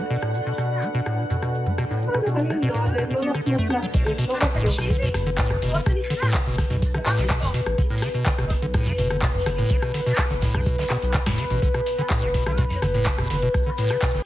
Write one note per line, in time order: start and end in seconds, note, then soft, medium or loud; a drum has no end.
0.00 3.94 D4 medium
0.00 3.94 A4 medium
0.00 3.94 B4 medium
0.00 3.95 D5 medium
0.00 3.94 F#5 medium
0.10 0.17 B2 loud
0.10 cabasa soft
0.22 0.36 A2 medium
0.22 cross-stick medium
0.34 0.41 B2 medium
0.34 cabasa medium
0.46 0.53 B2 medium
0.46 cabasa soft
0.58 0.84 B2 medium
0.58 cross-stick soft
0.58 cabasa soft
0.82 0.89 B3 loud
0.82 cabasa medium
0.94 1.01 B2 loud
0.94 cabasa soft
1.06 1.20 A2 medium
1.06 cross-stick medium
1.06 cabasa soft
1.18 1.25 B2 medium
1.30 1.37 B2 medium
1.30 mid tom medium
1.30 cabasa medium
1.42 1.68 B2 medium
1.42 cross-stick soft
1.42 cabasa soft
1.54 cabasa soft
1.66 1.73 B3 loud
1.66 mid tom medium
1.78 1.85 B2 loud
1.78 cross-stick medium
1.78 cabasa medium
1.90 2.04 A2 medium
1.90 cabasa soft
2.02 2.09 B2 medium
2.02 cabasa soft
2.14 2.21 B2 medium
2.14 cross-stick medium
2.26 2.52 B2 medium
2.26 cabasa medium
2.38 cabasa soft
2.50 2.57 B3 medium
2.50 cross-stick soft
2.50 cabasa soft
2.62 2.69 B2 loud
2.74 2.88 A2 medium
2.74 cabasa medium
2.86 2.93 B2 medium
2.86 mid tom medium
2.86 cabasa soft
2.98 3.05 B2 medium
2.98 cross-stick medium
2.98 cabasa soft
3.10 3.14 B2 medium
3.22 3.32 B3 medium
3.22 cabasa medium
3.34 3.41 D3 medium
3.34 cross-stick soft
3.34 cabasa soft
3.46 3.56 B2 medium
3.46 cabasa soft
3.58 3.68 A3 medium
3.58 mid tom medium
3.70 3.80 B3 medium
3.70 cross-stick medium
3.70 cabasa medium
3.82 3.86 F#3 medium
3.82 cabasa soft
3.94 4.03 B1 loud
3.94 4.04 B2 medium
3.94 14.22 B4 medium
3.94 kick loud
3.94 closed hi-hat loud
3.94 closed hi-hat medium
3.94 crash loud
3.94 cabasa soft
4.06 4.13 D3 medium
4.06 cross-stick medium
4.18 4.25 B2 loud
4.18 closed hi-hat medium
4.18 open hi-hat loud
4.18 cabasa medium
4.30 closed hi-hat medium
4.30 cabasa soft
4.42 4.46 D3 loud
4.42 kick loud
4.42 cross-stick medium
4.42 snare loud
4.42 clap loud
4.42 closed hi-hat medium
4.42 cabasa soft
4.54 4.71 F#1 loud
4.54 4.68 A2 loud
4.54 closed hi-hat soft
4.66 4.73 D3 medium
4.66 kick medium
4.66 closed hi-hat medium
4.66 open hi-hat loud
4.66 cabasa medium
4.78 5.09 B1 loud
4.78 4.88 B2 medium
4.78 cross-stick medium
4.78 closed hi-hat medium
4.78 cabasa soft
4.90 4.97 D3 medium
4.90 kick loud
4.90 closed hi-hat medium
4.90 cabasa soft
5.02 5.09 B2 loud
5.02 snare soft
5.02 closed hi-hat soft
5.02 mid tom medium
5.14 5.57 F#1 medium
5.14 cross-stick medium
5.14 closed hi-hat medium
5.14 mid tom medium
5.14 open hi-hat loud
5.14 cabasa medium
5.26 5.30 D3 loud
5.26 closed hi-hat medium
5.26 cabasa soft
5.38 5.52 A2 loud
5.38 kick loud
5.38 snare loud
5.38 clap loud
5.38 closed hi-hat medium
5.38 cabasa soft
5.50 5.57 D3 medium
5.50 cross-stick medium
5.50 closed hi-hat soft
5.50 mid tom medium
5.62 5.80 F#1 medium
5.62 5.72 B2 medium
5.62 closed hi-hat medium
5.62 open hi-hat loud
5.62 cabasa medium
5.74 5.81 D3 medium
5.74 closed hi-hat medium
5.74 cabasa soft
5.86 5.95 B1 loud
5.86 5.93 B2 loud
5.86 kick loud
5.86 cross-stick medium
5.86 closed hi-hat medium
5.86 cabasa soft
6.10 6.14 D3 loud
6.10 closed hi-hat medium
6.10 open hi-hat loud
6.10 cabasa medium
6.22 6.36 A2 loud
6.22 cross-stick medium
6.22 snare soft
6.22 closed hi-hat medium
6.22 cabasa soft
6.34 6.41 D3 medium
6.34 kick loud
6.34 snare loud
6.34 clap loud
6.34 closed hi-hat medium
6.34 cabasa soft
6.46 6.63 F#1 loud
6.46 6.56 B2 medium
6.46 snare soft
6.46 closed hi-hat soft
6.58 6.65 D3 medium
6.58 kick medium
6.58 cross-stick medium
6.58 closed hi-hat medium
6.58 open hi-hat loud
6.58 cabasa medium
6.70 7.01 B1 loud
6.70 6.77 B2 loud
6.70 snare soft
6.70 closed hi-hat medium
6.70 mid tom medium
6.70 cabasa soft
6.82 kick loud
6.82 closed hi-hat medium
6.82 cabasa soft
6.94 6.98 D3 loud
6.94 cross-stick medium
6.94 closed hi-hat soft
7.06 7.20 A2 loud
7.06 snare loud
7.06 clap medium
7.06 closed hi-hat medium
7.06 open hi-hat loud
7.06 cabasa medium
7.18 7.35 B1 medium
7.18 7.25 D3 medium
7.18 snare loud
7.18 closed hi-hat medium
7.18 cabasa soft
7.30 7.40 B2 medium
7.30 kick loud
7.30 cross-stick medium
7.30 snare medium
7.30 clap loud
7.30 closed hi-hat medium
7.30 cabasa soft
7.42 7.51 F#1 medium
7.42 7.49 D3 medium
7.42 snare loud
7.42 closed hi-hat medium
7.42 mid tom loud
7.54 7.61 B2 loud
7.54 closed hi-hat medium
7.54 open hi-hat loud
7.54 cabasa medium
7.66 7.75 A1 medium
7.66 cross-stick medium
7.66 closed hi-hat medium
7.66 cabasa soft
7.78 7.87 B1 loud
7.78 7.82 D3 loud
7.78 kick loud
7.78 closed hi-hat medium
7.78 cabasa soft
7.90 8.04 A2 loud
8.02 8.09 D3 medium
8.02 cross-stick medium
8.02 closed hi-hat medium
8.02 open hi-hat loud
8.02 cabasa medium
8.14 8.24 B2 medium
8.14 closed hi-hat medium
8.14 cabasa soft
8.26 kick loud
8.26 snare loud
8.26 clap loud
8.26 closed hi-hat medium
8.26 cabasa soft
8.38 8.55 F#1 loud
8.38 8.45 B2 loud
8.38 cross-stick medium
8.38 closed hi-hat soft
8.50 kick medium
8.50 closed hi-hat medium
8.50 open hi-hat loud
8.50 cabasa medium
8.62 8.93 B1 loud
8.62 8.66 D3 loud
8.62 closed hi-hat medium
8.62 cabasa soft
8.74 8.88 A2 loud
8.74 kick loud
8.74 cross-stick medium
8.74 closed hi-hat medium
8.74 cabasa soft
8.86 8.93 D3 medium
8.86 snare soft
8.86 closed hi-hat soft
8.86 mid tom medium
8.98 9.41 F#1 medium
8.98 9.08 B2 medium
8.98 closed hi-hat medium
8.98 mid tom medium
8.98 open hi-hat loud
8.98 cabasa medium
9.10 9.17 D3 medium
9.10 cross-stick medium
9.10 closed hi-hat medium
9.10 cabasa soft
9.22 9.29 B2 loud
9.22 kick loud
9.22 snare loud
9.22 clap loud
9.22 closed hi-hat medium
9.22 cabasa soft
9.34 closed hi-hat soft
9.34 mid tom loud
9.46 9.64 F#1 medium
9.46 9.50 D3 loud
9.46 cross-stick medium
9.46 open hi-hat loud
9.46 cabasa medium
9.58 9.72 A2 loud
9.58 closed hi-hat medium
9.58 cabasa soft
9.70 9.79 B1 loud
9.70 9.77 D3 medium
9.70 kick loud
9.70 closed hi-hat medium
9.70 cabasa soft
9.82 9.92 B2 medium
9.82 cross-stick medium
9.94 10.01 D3 medium
9.94 closed hi-hat medium
9.94 open hi-hat loud
9.94 cabasa medium
10.06 10.13 B2 loud
10.06 snare soft
10.06 closed hi-hat medium
10.06 cabasa soft
10.18 kick loud
10.18 cross-stick medium
10.18 snare loud
10.18 clap loud
10.18 closed hi-hat medium
10.18 cabasa soft
10.30 10.47 F#1 loud
10.30 10.34 D3 loud
10.30 snare soft
10.30 closed hi-hat soft
10.41 10.56 A2 loud
10.41 kick medium
10.41 snare loud
10.41 open hi-hat medium
10.41 open hi-hat loud
10.41 cabasa medium
10.54 10.85 B1 loud
10.54 10.61 D3 medium
10.54 kick medium
10.54 cross-stick medium
10.54 closed hi-hat medium
10.54 mid tom medium
10.54 cabasa soft
10.66 10.76 B2 medium
10.66 kick loud
10.66 closed hi-hat medium
10.66 cabasa soft
10.78 10.85 D3 medium
10.78 snare loud
10.78 closed hi-hat soft
10.78 open hi-hat medium
10.90 10.97 B2 loud
10.90 cross-stick medium
10.90 clap medium
10.90 open hi-hat loud
10.90 cabasa medium
11.02 11.19 B1 medium
11.02 closed hi-hat medium
11.02 cabasa soft
11.14 11.18 D3 loud
11.14 kick loud
11.14 snare loud
11.14 clap loud
11.14 closed hi-hat medium
11.14 open hi-hat medium
11.14 cabasa soft
11.26 11.35 F#1 medium
11.26 11.40 A2 loud
11.26 cross-stick medium
11.26 snare medium
11.26 mid tom loud
11.38 11.45 D3 medium
11.38 closed hi-hat medium
11.38 open hi-hat loud
11.38 cabasa medium
11.50 11.59 A1 medium
11.50 11.60 B2 medium
11.50 closed hi-hat medium
11.50 cabasa soft
11.62 11.71 B1 loud
11.62 11.69 D3 medium
11.62 kick loud
11.62 closed hi-hat medium
11.62 closed hi-hat loud
11.62 cabasa soft
11.74 11.81 B2 loud
11.74 cross-stick medium
11.86 closed hi-hat medium
11.86 open hi-hat loud
11.86 cabasa medium
11.98 12.02 D3 loud
11.98 closed hi-hat soft
11.98 cabasa soft
12.10 12.24 A2 loud
12.10 kick loud
12.10 cross-stick medium
12.10 snare loud
12.10 clap loud
12.10 closed hi-hat medium
12.10 cabasa soft
12.22 12.39 F#1 loud
12.22 12.29 D3 medium
12.22 closed hi-hat soft
12.34 12.44 B2 medium
12.34 kick medium
12.34 closed hi-hat medium
12.34 open hi-hat loud
12.34 cabasa medium
12.46 12.77 B1 loud
12.46 12.53 D3 medium
12.46 cross-stick medium
12.46 closed hi-hat medium
12.46 cabasa soft
12.58 12.65 B2 loud
12.58 kick loud
12.58 closed hi-hat medium
12.58 cabasa soft
12.70 snare soft
12.70 closed hi-hat soft
12.70 mid tom medium
12.82 13.25 F#1 medium
12.82 12.86 D3 loud
12.82 cross-stick medium
12.82 closed hi-hat medium
12.82 mid tom medium
12.82 open hi-hat loud
12.82 cabasa medium
12.94 13.08 A2 loud
12.94 closed hi-hat medium
12.94 cabasa soft
13.06 13.13 D3 medium
13.06 kick loud
13.06 snare loud
13.06 clap loud
13.06 closed hi-hat medium
13.06 cabasa soft
13.18 13.28 B2 medium
13.18 cross-stick medium
13.18 closed hi-hat soft
13.18 mid tom medium
13.30 13.48 F#1 medium
13.30 13.37 D3 medium
13.30 closed hi-hat medium
13.30 open hi-hat loud
13.30 cabasa medium
13.42 13.49 B2 loud
13.42 closed hi-hat medium
13.42 cabasa soft
13.54 13.63 B1 loud
13.54 kick loud
13.54 cross-stick medium
13.54 closed hi-hat medium
13.54 cabasa soft
13.66 13.70 D3 loud
13.78 13.92 A2 loud
13.78 closed hi-hat medium
13.78 open hi-hat loud
13.78 cabasa medium
13.90 13.97 D3 medium
13.90 cross-stick medium
13.90 snare soft
13.90 closed hi-hat medium
13.90 cabasa soft
14.02 14.12 B2 medium
14.02 kick loud
14.02 snare loud
14.02 clap loud
14.02 closed hi-hat medium
14.02 cabasa soft
14.14 14.22 F#1 loud
14.14 14.21 D3 medium
14.14 snare soft
14.14 closed hi-hat soft